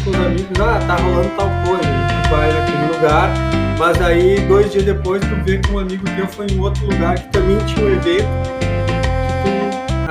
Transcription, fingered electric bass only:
0.00 0.10 C2 loud
0.14 0.38 B1 medium
0.56 0.95 C2 loud
0.99 1.23 C2 medium
1.42 1.65 F1 medium
1.84 2.07 G1 medium
2.10 2.24 A1 medium
2.26 2.65 F1 medium
3.11 3.49 C2 medium
3.52 3.76 G1 medium
3.95 4.34 B1 medium
4.38 4.62 C2 medium
4.80 5.04 D2 loud
5.23 5.46 D2 medium
5.48 5.63 B1 medium
6.49 6.88 C2 loud
6.92 7.16 B1 medium
7.35 7.73 C2 loud
7.77 8.01 C2 medium
8.19 8.43 F1 medium
8.62 8.85 G1 medium
8.87 9.02 A1 medium
9.05 9.43 F1 medium
9.89 10.07 C2 loud

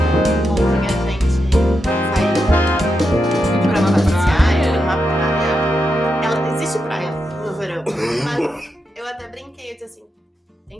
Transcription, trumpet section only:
0.00 0.43 G#3 medium
0.00 0.42 D#4 medium
0.00 0.42 G4 medium
0.00 0.42 C5 loud
0.60 1.18 G3 medium
0.60 1.18 D4 medium
0.60 1.18 F4 medium
0.60 1.18 A#4 medium
1.87 2.15 G#3 medium
1.87 2.15 D#4 medium
1.87 2.15 G4 medium
1.87 2.16 C5 loud
2.19 2.50 C4 medium
2.19 2.50 G4 medium
2.19 2.49 G#4 medium
2.19 2.49 D#5 loud
2.50 2.79 D#4 loud
2.50 2.79 G#4 loud
2.50 2.79 C5 loud
2.50 2.79 F5 loud
2.83 3.00 G#3 medium
2.83 3.00 D#4 medium
2.83 3.00 G4 medium
2.83 3.00 C5 medium
3.03 4.10 A#3 medium
3.03 4.10 F4 medium
3.03 4.10 G#4 medium
3.03 4.09 D5 loud
4.42 7.72 C4 medium
4.42 7.72 G4 medium
4.42 7.72 A#4 medium
4.42 7.72 D#5 loud

